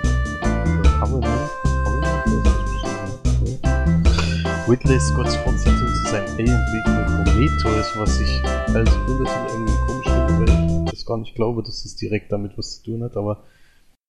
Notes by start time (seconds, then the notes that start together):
Already playing: D5
0.03 B1 B2, cross-stick, closed hi-hat
0.25 D2 A2, closed hi-hat
0.42 A1 A2 A3 D4 F4 A4 B4 D5, closed hi-hat
0.64 E2 E3 D4 F4, muted clean electric guitar stroke, closed hi-hat
0.84 D2 D3 A4, kick, cross-stick, closed hi-hat
1.05 D2 A2, closed hi-hat
1.22 A3 D4 F4 A4 C5 D5, open hi-hat
1.46 closed hi-hat
1.64 C2 C3, closed hi-hat
1.85 C3, closed hi-hat
2.03 G3 C4 E4 G4 C5, closed hi-hat
2.25 A1 A2 C3, closed hi-hat
2.44 G1 G2, kick, cross-stick, closed hi-hat
2.66 C3, closed hi-hat
2.83 G3 C4 E4 G4 C5, closed hi-hat
3.06 C3, closed hi-hat
3.25 B1 B2, cross-stick, closed hi-hat
3.46 C3, closed hi-hat
3.64 C2 C3 G3 C4 E4 G4 C5, closed hi-hat
3.85 E2 E3 C4 E4, muted clean electric guitar stroke, closed hi-hat
4.05 E2 E3, kick, cross-stick, closed hi-hat
4.26 C3, closed hi-hat
4.45 G3 C4 E4 G4 C5, open hi-hat
4.66 closed hi-hat
4.85 D2 D3 C5, closed hi-hat
5.06 D2 A2, closed hi-hat
5.24 A3 D4 F4 A4 D5, closed hi-hat
5.46 G1 D2 G2 A2, closed hi-hat
5.66 A1 A2 E5, kick, cross-stick, closed hi-hat
5.86 D2 A2, closed hi-hat
6.05 A3 D4 F4 A4 D5, closed hi-hat
6.27 D2 A2, closed hi-hat
6.45 B1 B2 F5, closed hi-hat
6.67 D2 A2, closed hi-hat
6.85 A1 A2 A3 D4 F4 A4 D5, closed hi-hat
7.06 E2 E3 D4 F4, muted clean electric guitar stroke, closed hi-hat
7.25 D2 D3 E5, kick, cross-stick, closed hi-hat
7.47 D2 A2, closed hi-hat
7.65 A3 D4 F4 A4 D5, open hi-hat
7.87 closed hi-hat
8.06 C2 C3 D5, closed hi-hat
8.26 C3, closed hi-hat
8.44 G3 C4 E4 G4 C5 E5, closed hi-hat
8.67 A1 A2 C3, closed hi-hat
8.85 G1 G2 C5, kick, cross-stick, closed hi-hat
9.07 C3, closed hi-hat
9.25 G3 C4 E4 G4 C5 E5, closed hi-hat
9.48 C3, closed hi-hat
9.67 B1 B2, closed hi-hat
9.88 C3, closed hi-hat
10.06 C2 C3 G3 C4 E4 G4 C5 E5, closed hi-hat
10.27 E2 E3 C4 E4, muted clean electric guitar stroke, closed hi-hat
10.47 E2 E3 E4, kick, cross-stick, closed hi-hat
10.68 C3, closed hi-hat
10.87 G3 C4 E4 G4 C5 E5, open hi-hat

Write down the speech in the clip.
Oder Covenant? Covenant heißt das bestimmt, ne? Oder? Ridley Scotts Fortsetzung zu seinem Alien Prequel Prometheus, was ich als Untertitel irgendwie komisch finde, weil ich das gar nicht glaube, dass es direkt damit was zu tun hat, aber